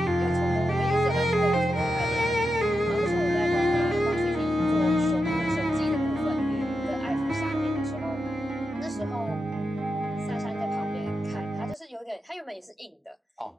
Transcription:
Already playing: C3 F3 G#3 C4 D#4
0.06 F2 F4
0.29 C3
0.49 G#3
0.69 C4 G4
0.90 G#3 G#4
1.12 F3 A#4
1.33 C4 G#4
1.53 D#4 C5
1.76 D#2 A#4
1.99 A#2
2.21 G#3
2.43 C#4
2.61 G#3 G#4
2.86 F3
3.06 C#4 F4
3.29 D#4
3.51 D#2
3.72 A#2
3.91 G#3 G#4
4.13 C#4 F4
4.35 G#3 D#4
4.59 F3
4.81 C#4
5.03 D#4
5.25 C#2 E4
5.48 G#2
5.69 A#3 D#4
5.93 C#4
6.16 A#3 D#4
6.38 G#3 C#4
6.61 C4 C#4
6.83 E4
7.06 C#2 C#4
7.30 G#2 E4
7.52 A#3 D#4
7.76 C#4
7.98 A#3 C4
8.25 G#3
8.49 C#4
8.73 A#3 E4
8.99 G#2 G#3
9.27 D#3
9.52 G#3
9.77 C4
10.03 G#3
10.29 D#3
10.54 C4
10.81 D#4
11.06 G#2
11.32 D#3
11.58 G#3

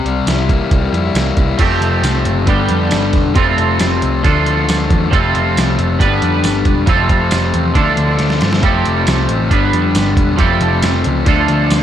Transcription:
Already playing: C3
0.04 C2 G3, closed hi-hat
0.27 C2 E4, snare, closed hi-hat, tambourine
0.49 A#3, kick, closed hi-hat
0.71 C2 G3, kick, closed hi-hat
0.93 F2 E4, closed hi-hat
1.14 C2 A#3, snare, closed hi-hat, tambourine
1.37 C2 E4, kick, closed hi-hat
1.59 F1 F2 C3 F3 A3 C4 G4, kick, closed hi-hat, crash
1.81 F1, closed hi-hat
2.03 C2, snare, closed hi-hat, tambourine
2.25 F#1, closed hi-hat
2.47 G1 G2 D3 G3 B3 D4 G4, kick, closed hi-hat
2.69 F2, closed hi-hat
2.91 G1, snare, closed hi-hat, tambourine
3.13 E1, kick, snare, closed hi-hat
3.35 F1 F2 C3 F3 G3 A3 C4 F4 A4, kick, closed hi-hat
3.58 F1, closed hi-hat
3.79 F1, snare, closed hi-hat, tambourine
4.02 C2, closed hi-hat
4.23 D2 D3 F3 A3 D4 F4 A4, kick, closed hi-hat
4.46 D2, closed hi-hat
4.69 D2, snare, closed hi-hat, tambourine
4.90 E2, kick, closed hi-hat
5.11 F1 F2 C3 F3 G3 A3 C4 F4 A4, kick, closed hi-hat
5.35 F1, closed hi-hat
5.57 C2, snare, closed hi-hat, tambourine
5.79 F1, closed hi-hat
5.99 G1 G2 D3 G3 B3 D4 B4, kick, closed hi-hat
6.22 F2, closed hi-hat
6.44 G1, snare, closed hi-hat, tambourine
6.65 E1, kick, closed hi-hat
6.87 F1 F2 C3 F3 G3 A3 C4 F4 A4, kick, closed hi-hat
7.09 F1, kick, closed hi-hat
7.31 F1, snare, closed hi-hat, tambourine
7.54 E2, closed hi-hat
7.75 D2 D3 F3 A3 D4 F4 A4, kick, closed hi-hat
7.97 D2, closed hi-hat
8.19 D2, snare, closed hi-hat
8.30 snare
8.41 G2, snare, closed hi-hat
8.53 snare
8.62 F1 F2 C3 F3 G3 A3 C4 G4 A4, kick, closed hi-hat
8.85 F1, closed hi-hat
9.07 C2, snare, closed hi-hat, tambourine
9.29 A1, closed hi-hat
9.51 G1 G2 D3 G3 B3 D4 B4, kick, closed hi-hat
9.73 F2, closed hi-hat
9.95 G1, snare, closed hi-hat, tambourine
10.17 E1, kick, closed hi-hat
10.37 F1 F2 C3 F3 G3 A3 C4 G4 A4, kick, closed hi-hat
10.61 F1, closed hi-hat
10.82 F1, snare, closed hi-hat, tambourine
11.04 C#2, closed hi-hat
11.25 D2 D3 F3 A3 D4 F4 A4, kick, closed hi-hat
11.48 D2, closed hi-hat
11.70 D2, snare, closed hi-hat, tambourine

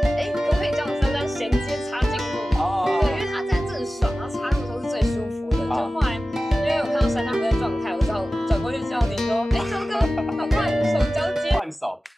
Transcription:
Already playing: B3 F4
0.03 G2 D4 F5, kick
0.22 D5
0.34 F4 A#4
0.51 D3 D5, kick
0.73 A#4
0.85 D4 G4
1.02 G2 B3 A#4, kick
1.21 G4
1.35 F4
1.52 D3 B3 G4, kick
1.68 D4
2.01 G2 B3 A4, kick
2.19 D4 B4
2.33 F4
2.51 D3, kick
2.84 D4 G4
3.02 G2 B3 E4, kick
3.20 G4
3.52 D3 F4, kick
4.01 G2 D4, kick
4.34 F4
4.51 D3, kick
4.83 D4
5.01 C3 A#3, kick
5.51 E3 E4, kick
6.01 G2 C4, kick
6.33 E4 G5
6.51 E3 D5, kick
6.69 G5
6.83 C4 D5
7.01 C3 A#3 C5, kick
7.18 A#4
7.33 G4
7.51 E3 E4, kick
8.01 G2 C4, kick
8.32 E4
8.50 E3, kick
8.82 C4
9.01 C3 G3, kick
9.18 A#3
9.51 D#3 G4, kick
10.00 G2 D#4, kick
10.32 G4
10.51 A#2 D5 F5, kick
10.68 D5 F5
10.81 A2 D5 F5
10.99 G2 B3 B4 D5, kick
11.18 B4 D5
11.36 B4 D5
11.51 D3 F4 G4, kick

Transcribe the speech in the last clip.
哎，可不可以叫珊珊衔接插进入？哦，对，因为他在这很爽，然后插入的时候是最舒服的。啊就后来，因为我看到珊珊不在状态，我只好转过去叫你说：“哎，周哥，赶快手交接。换手，